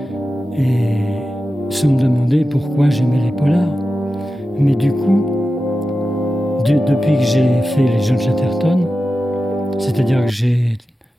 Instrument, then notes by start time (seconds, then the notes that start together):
french horn
0.08 G2 G3 A#3 D4
0.44 G3 A#3 D#4
0.82 D4
1.18 G2 G4
1.54 G3 A#3 F4
1.90 D#4
2.26 D3 D4
2.60 F#3 C4 D4
2.98 D#4
3.31 G2 G3 A#3 D4
3.66 G3 A#3
4.37 G#2 F4
4.76 F3 C4
5.58 G#2 C5
5.94 F3 C4
6.64 G#2 F3 C4 D5
6.99 F3 C4
7.72 G#2 C5
8.07 F3 C4
8.78 G2 G3 B3 B4
9.52 G4
9.92 G3 B3 F4